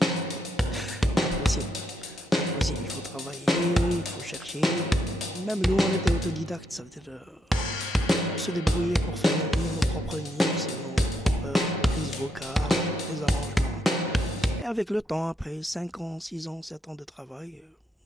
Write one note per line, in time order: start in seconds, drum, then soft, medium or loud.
0.02 snare loud
0.16 closed hi-hat soft
0.30 closed hi-hat medium
0.45 closed hi-hat medium
0.59 kick loud
0.59 closed hi-hat loud
0.74 closed hi-hat medium
0.88 closed hi-hat medium
1.03 kick medium
1.03 closed hi-hat medium
1.17 snare loud
1.32 closed hi-hat soft
1.46 kick medium
1.46 closed hi-hat medium
1.60 closed hi-hat medium
1.75 closed hi-hat medium
1.89 closed hi-hat medium
2.03 closed hi-hat medium
2.18 closed hi-hat medium
2.32 snare loud
2.47 closed hi-hat soft
2.61 kick loud
2.61 closed hi-hat medium
2.76 closed hi-hat medium
2.90 closed hi-hat loud
3.04 closed hi-hat medium
3.19 closed hi-hat medium
3.33 closed hi-hat medium
3.48 snare medium
3.62 closed hi-hat soft
3.76 kick medium
3.76 closed hi-hat medium
3.91 closed hi-hat medium
4.06 closed hi-hat medium
4.20 closed hi-hat medium
4.34 closed hi-hat medium
4.49 closed hi-hat medium
4.63 snare loud
4.78 closed hi-hat soft
4.92 kick loud
4.92 closed hi-hat medium
5.07 closed hi-hat soft
5.21 closed hi-hat loud
5.35 closed hi-hat medium
5.50 closed hi-hat medium
5.64 kick medium
5.64 closed hi-hat soft
5.79 snare medium
5.93 closed hi-hat soft
6.07 kick medium
6.07 closed hi-hat medium
6.22 closed hi-hat medium
7.52 kick loud
7.52 crash medium
7.80 closed hi-hat medium
7.95 kick medium
7.95 closed hi-hat medium
8.09 snare loud
8.09 closed hi-hat medium
8.38 closed hi-hat medium
8.67 kick medium
8.67 closed hi-hat loud
8.95 kick medium
8.95 closed hi-hat medium
9.24 snare loud
9.24 closed hi-hat medium
9.53 kick loud
9.53 open hi-hat medium
9.82 kick loud
9.82 closed hi-hat loud
10.11 closed hi-hat medium
10.25 closed hi-hat medium
10.40 snare loud
10.40 closed hi-hat medium
10.69 closed hi-hat medium
10.98 kick medium
10.98 closed hi-hat loud
11.12 closed hi-hat medium
11.26 kick medium
11.26 closed hi-hat medium
11.55 snare loud
11.55 closed hi-hat medium
11.84 kick loud
11.84 open hi-hat medium
12.13 closed hi-hat loud
12.42 closed hi-hat medium
12.56 kick medium
12.56 closed hi-hat medium
12.71 snare loud
12.71 closed hi-hat medium
12.99 closed hi-hat medium
13.28 kick medium
13.28 closed hi-hat loud
13.43 closed hi-hat medium
13.57 kick medium
13.57 closed hi-hat medium
13.86 snare loud
13.86 closed hi-hat medium
14.15 kick loud
14.15 open hi-hat medium
14.44 kick loud
14.44 closed hi-hat loud